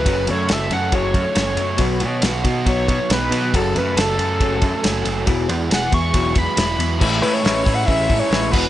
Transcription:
Already playing: overdriven electric guitar F#3, analog synth lead B4
0.05 picked electric bass F#1, clean electric guitar F#2 C#3 F#3, overdriven electric guitar F#2, string machine C#3 F#3 A3 F#4 A4, kick, ride
0.27 clean electric guitar F#2 C#3, picked electric bass F#2, overdriven electric guitar A3, analog synth lead C#5, ride
0.49 picked electric bass F#1, clean electric guitar F#2 C#3, overdriven electric guitar A4, snare, ride
0.53 analog synth lead E5
0.70 picked electric bass F#2, clean electric guitar F#2 C#3, overdriven electric guitar C#4, analog synth lead F#5, ride
0.92 picked electric bass F#1, clean electric guitar F#2 C#3 F#3, overdriven electric guitar F#3, analog synth lead C#5, kick, ride
1.14 clean electric guitar F#2 C#3, picked electric bass F#2, overdriven electric guitar A3, kick, ride
1.35 picked electric bass F#1, clean electric guitar F#2 C#3, overdriven electric guitar C#4, snare, ride
1.57 picked electric bass F#2, clean electric guitar F#2 C#3, overdriven electric guitar F#3, ride
1.76 picked electric bass B1, clean electric guitar B2 F#3 B3, overdriven electric guitar B2, string machine D#3 B3 B4, kick, ride
2.00 clean electric guitar B2 F#3, picked electric bass B2, overdriven electric guitar B3, ride
2.22 picked electric bass B1, clean electric guitar B2 F#3, overdriven electric guitar F#4, snare, ride
2.44 clean electric guitar B2 F#3, picked electric bass B2, overdriven electric guitar D#4, kick, ride
2.66 picked electric bass B1, clean electric guitar B2 F#3 B3, overdriven electric guitar F#3, analog synth lead C#5, kick, ride
2.87 clean electric guitar B2 F#3, picked electric bass B2, overdriven electric guitar B3, kick, ride
3.10 picked electric bass B1, clean electric guitar B2 F#3, overdriven electric guitar D#4, analog synth lead B4, snare, ride
3.31 picked electric bass B2, clean electric guitar B2 F#3, overdriven electric guitar F#3, ride
3.52 picked electric bass F#1, overdriven electric guitar F#2, clean electric guitar F#2 C#3 F#3, string machine C#3, analog synth lead A4, kick, ride
3.75 picked electric bass F#2, clean electric guitar F#2 C#3, overdriven electric guitar A3, analog synth lead B4, ride
3.96 picked electric bass F#1, clean electric guitar F#2 C#3, overdriven electric guitar A4, snare, ride
4.01 analog synth lead A4
4.18 picked electric bass F#2, clean electric guitar F#2 C#3, overdriven electric guitar C#4, ride
4.40 picked electric bass F#1, clean electric guitar F#2 C#3 F#3, overdriven electric guitar F#3, kick, ride
4.62 clean electric guitar F#2 C#3, picked electric bass F#2, overdriven electric guitar A3, kick, ride
4.83 picked electric bass F#1, clean electric guitar F#2 C#3, overdriven electric guitar C#4, snare, ride
5.04 picked electric bass F#1, clean electric guitar F#2 C#3, overdriven electric guitar F#3, ride
5.26 picked electric bass E1, clean electric guitar E2 B2 F#3, string machine E3 G#3 B3 G#4, overdriven electric guitar E3, kick, ride
5.49 picked electric bass E2, clean electric guitar E2 B2, overdriven electric guitar B3, ride
5.71 picked electric bass E1, clean electric guitar E2 B2, overdriven electric guitar G#4, analog synth lead F#5, snare, ride
5.91 clean electric guitar E2 B2, picked electric bass E2, overdriven electric guitar E4, analog synth lead C#6, kick, ride
6.13 picked electric bass E1, clean electric guitar E2 B2 F#3, overdriven electric guitar F#3, kick, ride
6.35 picked electric bass E2, clean electric guitar E2 B2, overdriven electric guitar B3, analog synth lead B5, kick, ride
6.57 picked electric bass E1, clean electric guitar E2 B2, overdriven electric guitar E4, analog synth lead B5, snare, ride
6.78 picked electric bass E2, clean electric guitar E2 B2, overdriven electric guitar F#3, ride
6.99 picked electric bass A1, clean electric guitar A2 E3 G#3 C#4 E4, overdriven electric guitar A2, string machine G#3 C#5 E5, kick, crash
7.22 picked electric bass A2, clean electric guitar G#3 C#4 E4, analog synth lead B4, open hi-hat
7.33 analog synth lead C#5
7.42 picked electric bass A1, clean electric guitar A2 E3 G#3 C#4 E4, overdriven electric guitar C#4, open hi-hat
7.46 snare
7.64 picked electric bass A2, clean electric guitar C#4 E4, overdriven electric guitar E4, kick, open hi-hat
7.68 clean electric guitar G#3
7.74 analog synth lead F#5
7.85 picked electric bass A1, clean electric guitar E3 G#3 C#4 E4, overdriven electric guitar C#4, analog synth lead E5, kick, open hi-hat
8.08 picked electric bass A2, clean electric guitar A2 E3 G#3 C#4 E4, overdriven electric guitar E4, kick, open hi-hat
8.19 analog synth lead C#5
8.30 picked electric bass A1, clean electric guitar E3 G#3 C#4 E4, overdriven electric guitar G#3, snare, open hi-hat
8.51 picked electric bass E1, overdriven electric guitar E3, clean electric guitar E3 G#3 B3 F#4, string machine F#4 B4 G#5, analog synth lead B4, kick, crash
8.56 clean electric guitar E2 B2

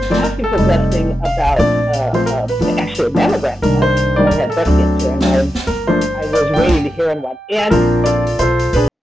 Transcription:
Already playing: upright bass G1
0.01 snare
0.10 grand piano F3 A3 A#3 C4 D5, snare, open hi-hat
0.23 grand piano A#4, closed hi-hat
0.44 grand piano A4
0.56 upright bass F1, grand piano G3 A3 C4 D#4, open hi-hat
0.92 closed hi-hat
1.25 grand piano F5, open hi-hat
1.46 kick
1.58 upright bass A#1, grand piano F3 A3 C4 D4 D5, open hi-hat
1.93 closed hi-hat
2.13 grand piano F3 A3 C4 F4 C5, open hi-hat
2.26 grand piano A#4, closed hi-hat
2.48 grand piano B4, open hi-hat
2.59 upright bass G1, grand piano F3 A3 B3 D4, open hi-hat
2.95 closed hi-hat
3.15 grand piano F3 A3 B3 D4, open hi-hat
3.29 open hi-hat
3.62 upright bass C2, grand piano D#3 G3 A#3 D4 A#4, open hi-hat
3.82 grand piano C5
3.97 closed hi-hat
4.16 grand piano D#3 G3 A#3 D4 D5
4.27 grand piano A#4
4.31 upright bass A2, closed hi-hat
4.50 grand piano A4, open hi-hat
4.65 upright bass D2, grand piano F#3 A3 C4 D4, open hi-hat
4.99 closed hi-hat
5.20 grand piano F#3 A3 C4 D4, snare, open hi-hat
5.34 open hi-hat
5.55 muted upright bass stroke, snare
5.67 upright bass G1, grand piano A#4, open hi-hat
5.87 grand piano F3 A3 A#3 D4 C5
6.01 closed hi-hat
6.22 open hi-hat
6.33 grand piano D5, closed hi-hat
6.54 upright bass G#1, grand piano F3 A3 A#3 G5, open hi-hat
6.58 grand piano D4
6.69 kick, crash
7.58 grand piano A4
7.70 upright bass A#1, grand piano F3 A#3 C4 D4 F4 A#4, open hi-hat
8.04 grand piano F4 A4 D5, closed hi-hat
8.27 open hi-hat
8.39 upright bass B1, grand piano F4 A4 C5, closed hi-hat
8.60 open hi-hat
8.73 upright bass A#1, grand piano D4 G#4 B4, open hi-hat

